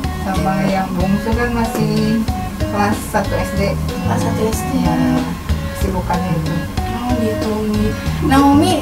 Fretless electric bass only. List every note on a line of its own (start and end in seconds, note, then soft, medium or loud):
0.04 0.19 D#2 medium
0.36 0.66 D#3 medium
1.00 1.15 D#2 medium
1.32 1.63 A#1 medium
1.80 2.10 D#3 medium
2.28 2.44 G#1 medium
2.60 2.91 G#2 medium
3.25 3.40 G#1 medium
3.56 3.87 D#2 medium
4.05 4.35 G#2 medium
4.53 4.68 D#2 medium
4.85 5.15 D#3 medium
5.49 5.65 D#2 medium
5.81 6.12 A#1 medium
6.29 6.60 D#3 medium
6.77 6.93 G#1 medium
7.09 7.40 G#2 medium
7.74 7.89 G#1 medium
8.06 8.36 D#2 loud
8.54 8.73 G#2 loud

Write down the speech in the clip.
sama yang bungsu kan masih kelas 1 SD Kelas 1 SD. ya kesibukannya itu Oh gitu Umi. Nah Umi